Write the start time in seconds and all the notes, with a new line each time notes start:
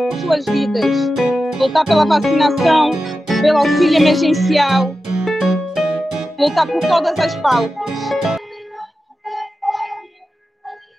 0.10 C#3 E3 B3 C#4 G#4
0.47 C#3 E3 G#3 B3 C#4 G#4
0.81 C#3 E3 B3 C#4 G#4 C#5
1.16 C#3 E3 B3 C#4 G#4 B4
1.52 A2 C#3 E3 A3 C#4 G#4
1.86 A2 C#3 E3 G#3 A3 C#4 G#4
2.22 A2 C#3 E3 A3 C#4 G#4 C#5
2.57 A2 C#3 E3 A3 B3 C#4 G#4 B4
2.92 F#2 C#3 E3 A3 C#4 F#4
3.27 F#2 C#3 E3 A3 C#4 F#4 A4
3.63 F#2 C#3 E3 A3 C#4 D4 F#4 D5
3.98 F#2 C#3 E3 A3 C#4 F#4 C#5
4.34 B2 F#3 A3 D#4 F#4
4.69 B2 F#3 A3 D#4 F#4
5.04 B2 F#3 A3 D#4 F#4
5.27 A4
5.40 B2 F#3 A3 D#4 F#4 C#5
5.75 E3 B3 D#4 G#4 D#5
6.11 E3 B3 D#4 G#4
6.47 E3 B3 D#4 G#4
6.69 B4
6.81 E3 B3 D#4 G#4 D#5
7.16 A2 C#3 E3 A3 C#4 G#4 E5
7.51 A2 C#3 E3 A3 C#4 G#4
7.87 A2 C#3 E3 A3 C#4 G#4
8.11 C#5
8.21 A2 C#3 E3 A3 C#4 G#4 E5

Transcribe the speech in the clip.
por suas vidas lutar pela vacinação, pelo auxílio emergencial, lutar por todas as pautas.